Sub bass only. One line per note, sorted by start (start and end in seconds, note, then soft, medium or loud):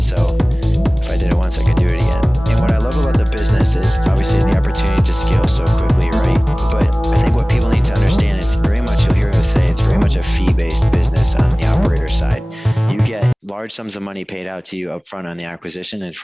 0.17 0.28 A1 loud
0.28 0.40 A1 medium
0.63 0.74 A1 loud
0.74 0.85 A1 medium
1.09 1.20 A1 loud
1.20 1.31 A1 medium
1.54 1.65 A1 loud
1.66 1.77 A1 medium
2.00 2.11 A1 loud
2.12 2.23 A1 medium
2.46 2.57 A1 loud
2.58 2.69 A1 medium
2.92 3.03 A1 loud
3.03 3.14 A1 medium
3.38 3.49 A1 loud
3.50 3.60 A1 medium
3.84 3.95 A1 loud
3.95 4.06 A1 medium
4.29 4.41 A1 loud
4.41 4.52 A1 medium
4.75 4.86 A1 loud
4.87 4.98 A1 medium
5.21 5.32 A1 loud
5.33 5.43 A1 medium
5.67 5.78 A1 loud
5.78 5.89 A1 medium
6.12 6.24 A1 loud
6.24 6.35 A1 medium
6.58 6.69 A1 loud
6.70 6.81 A1 medium
7.04 7.15 A1 loud
7.16 7.27 A1 medium
7.50 7.61 A1 loud
7.61 7.72 A1 medium
7.96 8.07 A1 loud
8.07 8.18 A1 medium
8.41 8.52 A1 loud
8.53 8.64 A1 medium
8.87 8.98 A1 loud
8.99 9.10 A1 medium
9.33 9.44 A1 loud
9.45 9.56 A1 medium
9.79 9.90 A1 loud
9.91 10.01 A1 medium
10.25 10.36 A1 loud
10.36 10.47 A1 medium
10.70 10.81 A1 loud
10.82 10.93 A1 medium
11.16 11.27 A1 loud
11.28 11.39 A1 medium
11.62 11.73 A1 loud
11.74 11.85 A1 medium
12.08 12.19 A1 loud
12.19 12.30 A1 medium